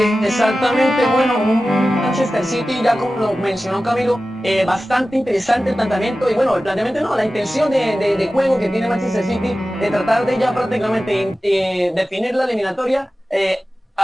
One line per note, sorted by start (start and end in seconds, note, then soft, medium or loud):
0.00 0.12 G#3 loud
0.12 0.27 A3 medium
0.28 0.42 B3 medium
0.43 0.73 C4 medium
0.73 1.04 D4 medium
1.02 1.18 C4 medium
1.19 1.34 B3 medium
1.34 1.65 A3 medium
1.63 1.94 D3 medium
1.63 1.95 G3 medium
1.96 2.28 F3 medium
2.28 2.59 E3 medium
2.61 2.93 D3 medium
2.93 3.25 C3 medium
3.25 3.58 B2 medium
3.58 5.18 A2 medium
5.53 5.83 E2 soft
5.53 5.83 G3 medium
5.85 6.01 F#3 medium
6.00 6.17 E3 soft
6.16 6.48 D3 soft
6.48 6.56 C3 medium
6.79 6.95 B2 medium
6.95 7.11 A2 soft
7.10 7.41 B2 medium
7.42 7.72 D#3 medium
7.73 8.03 D#3 medium
8.03 8.34 E3 medium
8.34 9.25 F#3 medium
9.28 9.57 E2 medium
9.28 9.59 G3 medium
9.58 9.73 F#3 medium
9.74 9.89 E3 medium
9.89 10.20 D3 medium
10.19 10.50 C3 medium
10.51 10.66 B2 medium
10.67 10.81 A2 medium
10.82 11.11 B2 medium
11.12 11.20 B2 medium